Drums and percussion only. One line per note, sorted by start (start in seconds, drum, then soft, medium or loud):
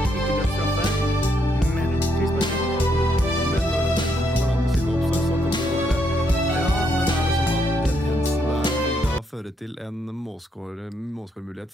0.05 kick medium
0.05 closed hi-hat medium
0.44 kick medium
0.44 closed hi-hat medium
0.84 snare loud
0.84 closed hi-hat medium
0.84 tambourine medium
1.23 closed hi-hat medium
1.62 kick medium
1.62 closed hi-hat medium
2.02 closed hi-hat medium
2.41 snare loud
2.41 closed hi-hat medium
2.41 tambourine medium
2.80 closed hi-hat medium
3.18 kick medium
3.18 closed hi-hat medium
3.57 kick loud
3.57 closed hi-hat medium
3.96 snare loud
3.96 closed hi-hat medium
3.96 tambourine medium
4.36 closed hi-hat medium
4.74 kick loud
4.74 closed hi-hat medium
5.13 closed hi-hat medium
5.52 snare loud
5.52 closed hi-hat medium
5.52 tambourine medium
5.91 kick medium
5.91 closed hi-hat medium
6.29 kick medium
6.29 closed hi-hat medium
6.68 kick medium
6.68 closed hi-hat medium
7.07 snare loud
7.07 closed hi-hat medium
7.07 tambourine medium
7.47 closed hi-hat medium
7.85 kick medium
7.85 closed hi-hat medium
8.25 closed hi-hat medium
8.64 snare loud
8.64 closed hi-hat loud
8.64 tambourine medium
9.03 kick medium
9.03 closed hi-hat medium